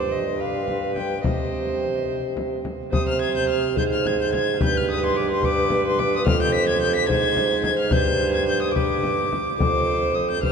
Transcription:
0.00 1.24 G2 medium
0.00 0.39 C5 medium
0.00 0.13 D5 medium
0.12 0.42 D#5 medium
0.39 1.25 B4 medium
0.39 0.95 F5 medium
0.68 frame drum soft
0.95 1.23 G5 medium
0.95 frame drum soft
1.23 2.62 C3 medium
1.23 2.72 C5 medium
1.23 2.07 D#5 medium
1.23 frame drum medium
2.37 frame drum medium
2.65 frame drum soft
2.92 3.78 C3 medium
2.92 3.72 C5 medium
2.92 3.06 D#6 loud
2.92 frame drum medium
3.09 3.21 F6 loud
3.22 3.35 G#6 loud
3.37 3.49 G6 loud
3.49 3.77 F6 medium
3.76 4.60 G#2 medium
3.76 4.63 C5 medium
3.76 3.83 G6 loud
3.76 frame drum soft
3.93 4.08 F6 loud
4.06 4.20 G#6 loud
4.06 frame drum medium
4.22 4.33 G6 medium
4.33 4.60 G#6 loud
4.33 frame drum medium
4.60 6.23 G2 medium
4.60 5.43 B4 medium
4.60 4.79 G6 loud
4.60 frame drum medium
4.77 4.89 F6 loud
4.91 5.03 D#6 loud
5.06 5.18 C6 medium
5.17 5.30 D6 loud
5.31 5.46 C6 loud
5.43 6.27 B4 medium
5.43 5.86 D6 loud
5.43 frame drum medium
5.70 frame drum medium
5.87 6.01 C6 loud
5.99 6.13 D6 loud
5.99 frame drum medium
6.16 6.26 D#6 loud
6.26 7.07 F2 loud
6.26 7.07 C5 medium
6.26 6.40 F6 loud
6.26 frame drum medium
6.42 6.54 G6 loud
6.55 6.68 B6 loud
6.69 6.82 G#6 loud
6.82 6.95 G6 loud
6.96 7.08 B6 loud
7.08 7.93 G#2 medium
7.08 7.90 C5 medium
7.08 7.63 G#6 loud
7.08 frame drum medium
7.37 frame drum medium
7.64 7.78 G#6 loud
7.64 frame drum medium
7.79 7.94 F6 loud
7.91 8.74 G2 medium
7.91 8.77 C5 medium
7.91 8.34 G6 loud
7.91 frame drum medium
8.35 8.48 G#6 loud
8.49 8.61 G6 loud
8.62 8.73 D#6 loud
8.74 9.30 G2 medium
8.74 9.40 B4 medium
8.74 9.57 D6 loud
8.74 frame drum soft
9.03 frame drum medium
9.33 frame drum medium
9.59 10.38 F2 medium
9.59 10.39 C5 medium
9.59 10.16 D6 loud
9.59 frame drum medium
10.15 10.29 D#6 medium
10.31 10.43 G6 loud
10.42 10.52 G2 medium
10.42 10.52 C5 medium
10.42 10.52 F6 loud
10.42 frame drum medium

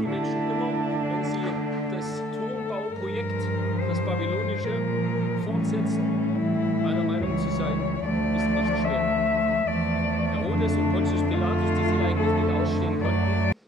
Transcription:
0.08 2.72 D3 soft
0.08 2.69 A3 soft
0.08 2.44 D4 medium
0.08 1.03 E4 medium
1.02 2.00 D4 soft
2.00 2.94 A4 medium
2.93 4.65 G2 medium
2.93 4.61 F3 soft
2.93 4.61 G3 medium
2.93 3.82 A#4 medium
3.80 4.66 C5 medium
4.64 5.49 A#2 soft
4.64 5.52 F3 soft
4.64 5.49 G3 soft
4.64 5.50 A#4 medium
5.50 7.24 A2 medium
5.50 6.36 E3 soft
5.50 6.34 G3 medium
5.50 6.37 C#4 medium
6.36 7.22 E3 medium
6.36 7.22 G3 medium
6.36 7.24 E4 medium
7.23 8.05 C#2 medium
7.23 8.07 E3 medium
7.23 8.04 G3 medium
7.23 8.05 C#5 medium
8.05 9.65 D2 medium
8.05 9.68 F3 medium
8.05 9.65 A3 medium
8.05 8.87 D5 medium
8.85 9.69 E5 medium
9.67 10.49 E2 medium
9.67 10.51 F3 medium
9.67 10.49 A3 medium
9.67 10.49 D5 medium
10.49 12.97 F2 medium
10.49 11.32 D3 medium
10.49 11.32 A3 medium
10.49 11.35 D4 medium
11.33 12.15 D3 medium
11.33 12.15 A3 medium
11.33 12.16 F4 medium
12.17 13.03 D3 medium
12.17 13.00 A3 medium
12.17 12.58 A4 medium
13.01 13.53 F#2 medium
13.01 13.53 F#3 medium
13.01 13.53 A3 medium
13.01 13.53 D5 loud

